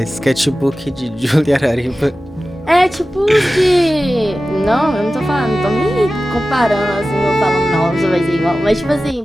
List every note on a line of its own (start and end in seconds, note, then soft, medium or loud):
0.00 3.33 A1 soft
0.00 3.32 E4 soft
0.00 1.20 A4 soft
0.00 3.32 E5 soft
0.05 0.50 A3 soft
0.05 0.51 C#4 soft
0.51 2.35 E3 soft
0.51 0.95 A3 soft
0.51 0.96 C#4 soft
0.97 1.88 A3 soft
0.97 1.88 C#4 soft
1.42 3.33 E2 soft
1.89 2.35 A3 soft
1.89 2.35 C#4 soft
2.36 3.33 E3 soft
2.36 2.80 A3 soft
2.36 2.81 C#4 soft
2.81 3.52 A3 soft
2.81 3.33 C#4 soft
3.28 5.19 D2 medium
3.53 4.24 A3 soft
3.77 4.48 D4 soft
4.01 5.24 F#3 soft
4.24 4.71 A3 soft
4.24 5.21 D4 medium
4.49 4.96 D4 soft
4.72 5.24 A3 soft
4.97 7.06 D4 soft
5.20 7.06 D2 medium
5.20 6.13 F#4 medium
5.43 6.12 B3 soft
5.67 6.34 E4 soft
5.89 7.06 G#3 soft
6.12 6.57 B3 soft
6.12 7.03 G#4 medium
6.35 6.79 E4 soft
6.58 7.07 B3 soft
6.81 7.25 E4 soft
7.02 8.83 C#2 medium
7.02 7.93 A4 medium
7.26 8.15 E4 soft
7.48 7.93 A3 soft
7.71 9.11 E3 soft
7.94 8.38 A3 medium
7.94 8.84 E4 medium
8.16 8.60 E4 soft
8.39 9.05 A3 soft
8.61 9.11 E4 soft
8.83 9.11 C#2 soft
8.83 9.11 C#4 medium
9.06 9.11 A3 soft